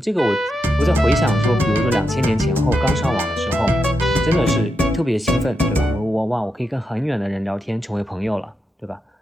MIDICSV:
0, 0, Header, 1, 5, 480
1, 0, Start_track
1, 0, Key_signature, 2, "major"
1, 0, Tempo, 319149
1, 966, Time_signature, 4, 2, 24, 8
1, 12437, End_track
2, 0, Start_track
2, 0, Title_t, "Trumpet"
2, 0, Program_c, 0, 56
2, 270, Note_on_c, 0, 71, 95
2, 745, Note_on_c, 0, 74, 95
2, 768, Note_off_c, 0, 71, 0
2, 1453, Note_off_c, 0, 74, 0
2, 1462, Note_on_c, 0, 76, 101
2, 1899, Note_off_c, 0, 76, 0
2, 1921, Note_on_c, 0, 74, 95
2, 2367, Note_off_c, 0, 74, 0
2, 2406, Note_on_c, 0, 73, 91
2, 2850, Note_off_c, 0, 73, 0
2, 2882, Note_on_c, 0, 71, 90
2, 2990, Note_off_c, 0, 71, 0
2, 3133, Note_on_c, 0, 69, 72
2, 3575, Note_off_c, 0, 69, 0
2, 4097, Note_on_c, 0, 71, 94
2, 4538, Note_off_c, 0, 71, 0
2, 4570, Note_on_c, 0, 74, 93
2, 5297, Note_on_c, 0, 76, 92
2, 5320, Note_off_c, 0, 74, 0
2, 5774, Note_off_c, 0, 76, 0
2, 5782, Note_on_c, 0, 73, 93
2, 5888, Note_off_c, 0, 73, 0
2, 6026, Note_on_c, 0, 71, 105
2, 6499, Note_on_c, 0, 73, 84
2, 6522, Note_off_c, 0, 71, 0
2, 6736, Note_off_c, 0, 73, 0
2, 6745, Note_on_c, 0, 73, 93
2, 6857, Note_off_c, 0, 73, 0
2, 7207, Note_on_c, 0, 73, 90
2, 7324, Note_off_c, 0, 73, 0
2, 7935, Note_on_c, 0, 73, 106
2, 8051, Note_off_c, 0, 73, 0
2, 8416, Note_on_c, 0, 73, 89
2, 8531, Note_off_c, 0, 73, 0
2, 8649, Note_on_c, 0, 78, 84
2, 8876, Note_off_c, 0, 78, 0
2, 12437, End_track
3, 0, Start_track
3, 0, Title_t, "Grand piano"
3, 0, Program_c, 1, 0
3, 1210, Note_on_c, 1, 57, 72
3, 1218, Note_on_c, 1, 69, 76
3, 1600, Note_off_c, 1, 57, 0
3, 1605, Note_off_c, 1, 69, 0
3, 1696, Note_on_c, 1, 50, 75
3, 1703, Note_on_c, 1, 62, 76
3, 2083, Note_off_c, 1, 50, 0
3, 2087, Note_off_c, 1, 62, 0
3, 2171, Note_on_c, 1, 54, 74
3, 2177, Note_on_c, 1, 66, 74
3, 2560, Note_off_c, 1, 54, 0
3, 2564, Note_off_c, 1, 66, 0
3, 2649, Note_on_c, 1, 50, 80
3, 2660, Note_on_c, 1, 62, 84
3, 2842, Note_off_c, 1, 50, 0
3, 2849, Note_off_c, 1, 62, 0
3, 2888, Note_on_c, 1, 62, 73
3, 2889, Note_on_c, 1, 50, 76
3, 3082, Note_off_c, 1, 50, 0
3, 3082, Note_off_c, 1, 62, 0
3, 3124, Note_on_c, 1, 57, 72
3, 3128, Note_on_c, 1, 69, 70
3, 3517, Note_off_c, 1, 57, 0
3, 3520, Note_off_c, 1, 69, 0
3, 3606, Note_on_c, 1, 55, 70
3, 3615, Note_on_c, 1, 67, 71
3, 3802, Note_off_c, 1, 55, 0
3, 3807, Note_off_c, 1, 67, 0
3, 3848, Note_on_c, 1, 50, 83
3, 3851, Note_on_c, 1, 62, 80
3, 4043, Note_off_c, 1, 50, 0
3, 4045, Note_off_c, 1, 62, 0
3, 4084, Note_on_c, 1, 57, 71
3, 4091, Note_on_c, 1, 69, 76
3, 4478, Note_off_c, 1, 57, 0
3, 4482, Note_off_c, 1, 69, 0
3, 4572, Note_on_c, 1, 64, 72
3, 4573, Note_on_c, 1, 76, 71
3, 4964, Note_off_c, 1, 64, 0
3, 4964, Note_off_c, 1, 76, 0
3, 5050, Note_on_c, 1, 71, 73
3, 5052, Note_on_c, 1, 59, 74
3, 5444, Note_off_c, 1, 59, 0
3, 5444, Note_off_c, 1, 71, 0
3, 5527, Note_on_c, 1, 52, 82
3, 5534, Note_on_c, 1, 64, 79
3, 5923, Note_off_c, 1, 52, 0
3, 5926, Note_off_c, 1, 64, 0
3, 6011, Note_on_c, 1, 55, 76
3, 6014, Note_on_c, 1, 67, 73
3, 6405, Note_off_c, 1, 55, 0
3, 6407, Note_off_c, 1, 67, 0
3, 6496, Note_on_c, 1, 52, 84
3, 6507, Note_on_c, 1, 64, 79
3, 6691, Note_off_c, 1, 52, 0
3, 6698, Note_off_c, 1, 64, 0
3, 6728, Note_on_c, 1, 61, 88
3, 6731, Note_on_c, 1, 64, 91
3, 6734, Note_on_c, 1, 59, 82
3, 6884, Note_off_c, 1, 61, 0
3, 6886, Note_off_c, 1, 64, 0
3, 6887, Note_off_c, 1, 59, 0
3, 7213, Note_on_c, 1, 59, 89
3, 7213, Note_on_c, 1, 64, 94
3, 7216, Note_on_c, 1, 61, 94
3, 7367, Note_off_c, 1, 59, 0
3, 7367, Note_off_c, 1, 64, 0
3, 7369, Note_off_c, 1, 61, 0
3, 7932, Note_on_c, 1, 61, 89
3, 7936, Note_on_c, 1, 59, 91
3, 7936, Note_on_c, 1, 64, 96
3, 8088, Note_off_c, 1, 61, 0
3, 8090, Note_off_c, 1, 59, 0
3, 8090, Note_off_c, 1, 64, 0
3, 8417, Note_on_c, 1, 59, 88
3, 8417, Note_on_c, 1, 61, 88
3, 8419, Note_on_c, 1, 64, 83
3, 8571, Note_off_c, 1, 59, 0
3, 8571, Note_off_c, 1, 61, 0
3, 8572, Note_off_c, 1, 64, 0
3, 8654, Note_on_c, 1, 50, 83
3, 8657, Note_on_c, 1, 62, 77
3, 8662, Note_on_c, 1, 57, 83
3, 8665, Note_on_c, 1, 66, 81
3, 8670, Note_on_c, 1, 69, 80
3, 8672, Note_on_c, 1, 74, 90
3, 8878, Note_off_c, 1, 50, 0
3, 8881, Note_off_c, 1, 62, 0
3, 8883, Note_off_c, 1, 57, 0
3, 8884, Note_off_c, 1, 66, 0
3, 8887, Note_off_c, 1, 69, 0
3, 8888, Note_off_c, 1, 74, 0
3, 12437, End_track
4, 0, Start_track
4, 0, Title_t, "Upright bass"
4, 0, Program_c, 2, 32
4, 961, Note_on_c, 2, 38, 92
4, 1630, Note_off_c, 2, 38, 0
4, 1674, Note_on_c, 2, 33, 105
4, 2346, Note_off_c, 2, 33, 0
4, 2397, Note_on_c, 2, 31, 81
4, 3516, Note_off_c, 2, 31, 0
4, 3600, Note_on_c, 2, 38, 102
4, 4048, Note_off_c, 2, 38, 0
4, 4078, Note_on_c, 2, 38, 76
4, 4304, Note_off_c, 2, 38, 0
4, 4328, Note_on_c, 2, 40, 82
4, 5446, Note_off_c, 2, 40, 0
4, 5522, Note_on_c, 2, 35, 101
4, 6197, Note_off_c, 2, 35, 0
4, 6242, Note_on_c, 2, 33, 80
4, 6694, Note_off_c, 2, 33, 0
4, 6724, Note_on_c, 2, 33, 92
4, 6907, Note_off_c, 2, 33, 0
4, 7209, Note_on_c, 2, 33, 88
4, 7390, Note_off_c, 2, 33, 0
4, 7933, Note_on_c, 2, 33, 91
4, 8113, Note_off_c, 2, 33, 0
4, 8420, Note_on_c, 2, 33, 84
4, 8597, Note_off_c, 2, 33, 0
4, 8657, Note_on_c, 2, 38, 90
4, 8880, Note_off_c, 2, 38, 0
4, 12437, End_track
5, 0, Start_track
5, 0, Title_t, "Drums"
5, 960, Note_on_c, 9, 65, 81
5, 960, Note_on_c, 9, 75, 63
5, 964, Note_on_c, 9, 70, 67
5, 970, Note_on_c, 9, 60, 64
5, 972, Note_on_c, 9, 63, 33
5, 1110, Note_off_c, 9, 65, 0
5, 1110, Note_off_c, 9, 75, 0
5, 1114, Note_off_c, 9, 70, 0
5, 1120, Note_off_c, 9, 60, 0
5, 1123, Note_off_c, 9, 63, 0
5, 1204, Note_on_c, 9, 63, 30
5, 1207, Note_on_c, 9, 70, 29
5, 1355, Note_off_c, 9, 63, 0
5, 1358, Note_off_c, 9, 70, 0
5, 1432, Note_on_c, 9, 70, 72
5, 1441, Note_on_c, 9, 63, 55
5, 1442, Note_on_c, 9, 60, 57
5, 1445, Note_on_c, 9, 65, 64
5, 1582, Note_off_c, 9, 70, 0
5, 1591, Note_off_c, 9, 63, 0
5, 1592, Note_off_c, 9, 60, 0
5, 1595, Note_off_c, 9, 65, 0
5, 1677, Note_on_c, 9, 70, 29
5, 1680, Note_on_c, 9, 75, 62
5, 1682, Note_on_c, 9, 63, 35
5, 1685, Note_on_c, 9, 60, 36
5, 1685, Note_on_c, 9, 65, 98
5, 1828, Note_off_c, 9, 70, 0
5, 1830, Note_off_c, 9, 75, 0
5, 1832, Note_off_c, 9, 63, 0
5, 1835, Note_off_c, 9, 60, 0
5, 1836, Note_off_c, 9, 65, 0
5, 1916, Note_on_c, 9, 70, 64
5, 1920, Note_on_c, 9, 60, 65
5, 1933, Note_on_c, 9, 63, 33
5, 2066, Note_off_c, 9, 70, 0
5, 2070, Note_off_c, 9, 60, 0
5, 2083, Note_off_c, 9, 63, 0
5, 2159, Note_on_c, 9, 70, 27
5, 2162, Note_on_c, 9, 65, 72
5, 2172, Note_on_c, 9, 63, 35
5, 2310, Note_off_c, 9, 70, 0
5, 2312, Note_off_c, 9, 65, 0
5, 2323, Note_off_c, 9, 63, 0
5, 2406, Note_on_c, 9, 70, 75
5, 2408, Note_on_c, 9, 63, 88
5, 2409, Note_on_c, 9, 65, 72
5, 2411, Note_on_c, 9, 60, 33
5, 2411, Note_on_c, 9, 61, 81
5, 2556, Note_off_c, 9, 70, 0
5, 2558, Note_off_c, 9, 63, 0
5, 2559, Note_off_c, 9, 65, 0
5, 2561, Note_off_c, 9, 60, 0
5, 2561, Note_off_c, 9, 61, 0
5, 2640, Note_on_c, 9, 75, 64
5, 2644, Note_on_c, 9, 65, 86
5, 2649, Note_on_c, 9, 60, 38
5, 2650, Note_on_c, 9, 63, 85
5, 2653, Note_on_c, 9, 70, 28
5, 2791, Note_off_c, 9, 75, 0
5, 2794, Note_off_c, 9, 65, 0
5, 2799, Note_off_c, 9, 60, 0
5, 2800, Note_off_c, 9, 63, 0
5, 2804, Note_off_c, 9, 70, 0
5, 2880, Note_on_c, 9, 70, 69
5, 2887, Note_on_c, 9, 60, 67
5, 2890, Note_on_c, 9, 65, 60
5, 2891, Note_on_c, 9, 63, 31
5, 3030, Note_off_c, 9, 70, 0
5, 3037, Note_off_c, 9, 60, 0
5, 3040, Note_off_c, 9, 65, 0
5, 3041, Note_off_c, 9, 63, 0
5, 3123, Note_on_c, 9, 70, 30
5, 3133, Note_on_c, 9, 63, 35
5, 3273, Note_off_c, 9, 70, 0
5, 3283, Note_off_c, 9, 63, 0
5, 3356, Note_on_c, 9, 70, 72
5, 3360, Note_on_c, 9, 63, 95
5, 3365, Note_on_c, 9, 75, 70
5, 3369, Note_on_c, 9, 60, 59
5, 3370, Note_on_c, 9, 65, 79
5, 3507, Note_off_c, 9, 70, 0
5, 3510, Note_off_c, 9, 63, 0
5, 3515, Note_off_c, 9, 75, 0
5, 3520, Note_off_c, 9, 60, 0
5, 3520, Note_off_c, 9, 65, 0
5, 3599, Note_on_c, 9, 63, 36
5, 3605, Note_on_c, 9, 70, 30
5, 3613, Note_on_c, 9, 65, 66
5, 3622, Note_on_c, 9, 60, 37
5, 3749, Note_off_c, 9, 63, 0
5, 3756, Note_off_c, 9, 70, 0
5, 3763, Note_off_c, 9, 65, 0
5, 3773, Note_off_c, 9, 60, 0
5, 3850, Note_on_c, 9, 63, 33
5, 3850, Note_on_c, 9, 70, 65
5, 3856, Note_on_c, 9, 60, 68
5, 4000, Note_off_c, 9, 63, 0
5, 4000, Note_off_c, 9, 70, 0
5, 4007, Note_off_c, 9, 60, 0
5, 4090, Note_on_c, 9, 70, 28
5, 4091, Note_on_c, 9, 63, 38
5, 4094, Note_on_c, 9, 65, 70
5, 4240, Note_off_c, 9, 70, 0
5, 4241, Note_off_c, 9, 63, 0
5, 4244, Note_off_c, 9, 65, 0
5, 4322, Note_on_c, 9, 75, 67
5, 4324, Note_on_c, 9, 70, 70
5, 4326, Note_on_c, 9, 63, 83
5, 4326, Note_on_c, 9, 65, 94
5, 4326, Note_on_c, 9, 66, 70
5, 4339, Note_on_c, 9, 60, 35
5, 4339, Note_on_c, 9, 61, 81
5, 4472, Note_off_c, 9, 75, 0
5, 4475, Note_off_c, 9, 70, 0
5, 4477, Note_off_c, 9, 63, 0
5, 4477, Note_off_c, 9, 65, 0
5, 4477, Note_off_c, 9, 66, 0
5, 4490, Note_off_c, 9, 60, 0
5, 4490, Note_off_c, 9, 61, 0
5, 4567, Note_on_c, 9, 70, 30
5, 4573, Note_on_c, 9, 63, 80
5, 4583, Note_on_c, 9, 60, 40
5, 4718, Note_off_c, 9, 70, 0
5, 4723, Note_off_c, 9, 63, 0
5, 4734, Note_off_c, 9, 60, 0
5, 4802, Note_on_c, 9, 65, 86
5, 4806, Note_on_c, 9, 75, 62
5, 4809, Note_on_c, 9, 70, 74
5, 4811, Note_on_c, 9, 63, 34
5, 4825, Note_on_c, 9, 60, 60
5, 4952, Note_off_c, 9, 65, 0
5, 4957, Note_off_c, 9, 75, 0
5, 4960, Note_off_c, 9, 70, 0
5, 4961, Note_off_c, 9, 63, 0
5, 4975, Note_off_c, 9, 60, 0
5, 5058, Note_on_c, 9, 63, 33
5, 5058, Note_on_c, 9, 70, 30
5, 5208, Note_off_c, 9, 63, 0
5, 5209, Note_off_c, 9, 70, 0
5, 5286, Note_on_c, 9, 65, 69
5, 5293, Note_on_c, 9, 70, 73
5, 5296, Note_on_c, 9, 63, 63
5, 5300, Note_on_c, 9, 60, 57
5, 5437, Note_off_c, 9, 65, 0
5, 5443, Note_off_c, 9, 70, 0
5, 5446, Note_off_c, 9, 63, 0
5, 5451, Note_off_c, 9, 60, 0
5, 5528, Note_on_c, 9, 63, 35
5, 5530, Note_on_c, 9, 75, 59
5, 5532, Note_on_c, 9, 65, 95
5, 5542, Note_on_c, 9, 70, 29
5, 5548, Note_on_c, 9, 60, 37
5, 5679, Note_off_c, 9, 63, 0
5, 5680, Note_off_c, 9, 75, 0
5, 5682, Note_off_c, 9, 65, 0
5, 5692, Note_off_c, 9, 70, 0
5, 5698, Note_off_c, 9, 60, 0
5, 5770, Note_on_c, 9, 63, 33
5, 5774, Note_on_c, 9, 70, 67
5, 5781, Note_on_c, 9, 60, 64
5, 5920, Note_off_c, 9, 63, 0
5, 5924, Note_off_c, 9, 70, 0
5, 5931, Note_off_c, 9, 60, 0
5, 6012, Note_on_c, 9, 63, 36
5, 6013, Note_on_c, 9, 65, 66
5, 6019, Note_on_c, 9, 70, 28
5, 6163, Note_off_c, 9, 63, 0
5, 6164, Note_off_c, 9, 65, 0
5, 6170, Note_off_c, 9, 70, 0
5, 6248, Note_on_c, 9, 65, 73
5, 6253, Note_on_c, 9, 63, 81
5, 6255, Note_on_c, 9, 60, 32
5, 6255, Note_on_c, 9, 61, 81
5, 6255, Note_on_c, 9, 70, 76
5, 6398, Note_off_c, 9, 65, 0
5, 6403, Note_off_c, 9, 63, 0
5, 6405, Note_off_c, 9, 60, 0
5, 6405, Note_off_c, 9, 61, 0
5, 6406, Note_off_c, 9, 70, 0
5, 6489, Note_on_c, 9, 75, 65
5, 6490, Note_on_c, 9, 65, 91
5, 6492, Note_on_c, 9, 63, 84
5, 6498, Note_on_c, 9, 60, 37
5, 6498, Note_on_c, 9, 70, 28
5, 6640, Note_off_c, 9, 75, 0
5, 6641, Note_off_c, 9, 65, 0
5, 6642, Note_off_c, 9, 63, 0
5, 6648, Note_off_c, 9, 60, 0
5, 6649, Note_off_c, 9, 70, 0
5, 6720, Note_on_c, 9, 61, 98
5, 6730, Note_on_c, 9, 65, 94
5, 6732, Note_on_c, 9, 63, 99
5, 6733, Note_on_c, 9, 75, 96
5, 6737, Note_on_c, 9, 70, 97
5, 6870, Note_off_c, 9, 61, 0
5, 6880, Note_off_c, 9, 65, 0
5, 6882, Note_off_c, 9, 63, 0
5, 6883, Note_off_c, 9, 75, 0
5, 6887, Note_off_c, 9, 70, 0
5, 7204, Note_on_c, 9, 61, 96
5, 7206, Note_on_c, 9, 63, 93
5, 7210, Note_on_c, 9, 75, 95
5, 7215, Note_on_c, 9, 65, 92
5, 7218, Note_on_c, 9, 70, 90
5, 7355, Note_off_c, 9, 61, 0
5, 7357, Note_off_c, 9, 63, 0
5, 7360, Note_off_c, 9, 75, 0
5, 7365, Note_off_c, 9, 65, 0
5, 7368, Note_off_c, 9, 70, 0
5, 7930, Note_on_c, 9, 75, 96
5, 7937, Note_on_c, 9, 63, 95
5, 7939, Note_on_c, 9, 61, 85
5, 7940, Note_on_c, 9, 70, 102
5, 7942, Note_on_c, 9, 65, 101
5, 8080, Note_off_c, 9, 75, 0
5, 8088, Note_off_c, 9, 63, 0
5, 8089, Note_off_c, 9, 61, 0
5, 8090, Note_off_c, 9, 70, 0
5, 8093, Note_off_c, 9, 65, 0
5, 8416, Note_on_c, 9, 75, 98
5, 8421, Note_on_c, 9, 63, 104
5, 8421, Note_on_c, 9, 70, 103
5, 8425, Note_on_c, 9, 61, 108
5, 8425, Note_on_c, 9, 65, 88
5, 8567, Note_off_c, 9, 75, 0
5, 8571, Note_off_c, 9, 63, 0
5, 8571, Note_off_c, 9, 70, 0
5, 8575, Note_off_c, 9, 61, 0
5, 8576, Note_off_c, 9, 65, 0
5, 8659, Note_on_c, 9, 70, 96
5, 8659, Note_on_c, 9, 75, 98
5, 8660, Note_on_c, 9, 61, 95
5, 8660, Note_on_c, 9, 66, 88
5, 8662, Note_on_c, 9, 64, 101
5, 8809, Note_off_c, 9, 70, 0
5, 8809, Note_off_c, 9, 75, 0
5, 8811, Note_off_c, 9, 61, 0
5, 8811, Note_off_c, 9, 66, 0
5, 8813, Note_off_c, 9, 64, 0
5, 12437, End_track
0, 0, End_of_file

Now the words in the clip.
这个我我在回想说，比如说两千年前后刚上网的时候，真的是特别兴奋，对吧？我我哇，我可以跟很远的人聊天，成为朋友了，对吧？